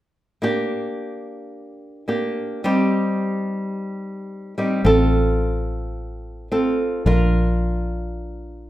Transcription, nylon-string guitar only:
0.42 2.05 A#3 medium
0.42 2.06 D4 soft
0.42 2.06 G4 medium
2.08 2.64 A#3 soft
2.08 2.64 D4 soft
2.08 2.64 G4 soft
2.64 4.54 G3 medium
2.64 4.54 C4 medium
2.64 4.54 D#4 medium
2.64 4.55 G4 medium
4.58 4.85 G3 soft
4.58 4.83 C4 soft
4.58 4.85 D#4 soft
4.58 4.86 G4 soft
4.85 6.47 C4 medium
4.85 6.48 F4 medium
4.85 6.48 A4 medium
6.52 7.06 C4 soft
6.52 7.06 F4 soft
6.52 7.07 A4 soft
7.06 8.69 D4 medium
7.06 8.69 F4 medium
7.06 8.69 A#4 medium

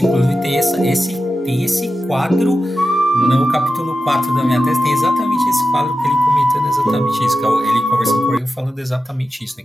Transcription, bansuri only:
0.04 0.90 F5 loud
2.77 3.69 D6 loud
3.68 4.53 C6 loud
4.56 4.62 D6 medium
4.60 5.37 C6 loud
5.35 5.95 B5 medium
5.97 6.89 B5 loud
6.87 8.37 C#6 medium

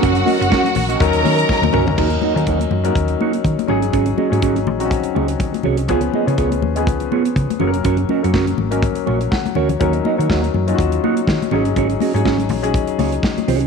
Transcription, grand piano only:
0.00 0.60 F#3 medium
0.00 0.61 A#3 medium
0.00 0.61 C#4 medium
0.00 0.61 A#4 medium
1.00 1.62 F#3 medium
1.00 1.63 C#4 medium
1.00 1.63 D#4 medium
1.00 1.63 A#4 medium
1.73 1.94 F#3 medium
1.73 1.94 C#4 medium
1.73 1.94 D#4 medium
1.73 1.95 A#4 medium
1.96 2.28 F#3 medium
1.96 2.29 C#4 medium
1.96 2.29 D#4 medium
1.96 2.29 A#4 medium
2.34 2.75 F#3 medium
2.34 2.75 C#4 medium
2.34 2.75 D#4 medium
2.34 2.75 A#4 medium
2.84 3.65 F#3 medium
2.84 3.65 C#4 medium
2.84 3.65 D#4 medium
2.84 3.65 A#4 medium
3.67 4.19 F#3 medium
3.67 4.20 C#4 medium
3.67 4.20 D#4 medium
3.67 4.20 G#4 medium
4.30 4.71 F#3 medium
4.30 4.71 C#4 medium
4.30 4.71 D#4 medium
4.30 4.71 G#4 medium
4.79 5.60 F#3 medium
4.79 4.85 C4 soft
4.79 5.61 D#4 medium
4.79 5.61 F#4 medium
4.85 5.63 C#4 medium
5.88 6.20 F3 medium
5.88 6.20 B3 medium
5.88 6.20 C#4 medium
5.88 6.21 G#4 medium
6.26 6.66 F3 medium
6.26 6.67 B3 medium
6.26 6.67 C#4 medium
6.26 6.67 G#4 medium
6.76 7.57 F3 medium
6.76 7.57 B3 medium
6.76 7.57 C#4 medium
6.76 7.57 G#4 medium
7.60 8.11 F#3 medium
7.60 8.12 A#3 medium
7.60 8.12 C#4 medium
7.60 7.68 G#4 medium
7.67 8.15 A#4 medium
8.23 8.63 F#3 medium
8.23 8.63 A#3 medium
8.23 8.63 C#4 medium
8.23 8.63 A#4 medium
8.71 9.52 F#3 medium
8.71 9.52 A#3 medium
8.71 9.52 C#4 medium
8.71 9.52 A#4 medium
9.31 9.54 F#5 medium
9.56 9.79 C#5 medium
9.80 10.12 F#3 medium
9.80 10.12 C#4 medium
9.80 10.12 D#4 medium
9.80 10.12 A#4 medium
10.17 10.58 F#3 medium
10.17 10.58 C#4 medium
10.17 10.58 D#4 medium
10.17 10.59 A#4 medium
10.67 11.48 F#3 medium
10.67 11.48 C#4 medium
10.67 11.49 D#4 medium
10.67 10.74 F4 medium
10.75 11.52 F#4 medium
11.52 12.03 F#3 medium
11.52 12.03 C#4 medium
11.52 12.04 D#4 medium
11.52 12.04 G#4 medium
12.14 12.54 F#3 medium
12.14 12.54 C#4 medium
12.14 12.54 D#4 medium
12.14 12.55 G#4 medium
12.62 13.43 F#3 medium
12.62 13.44 C#4 medium
12.62 13.44 D#4 medium
12.62 13.44 G#4 medium

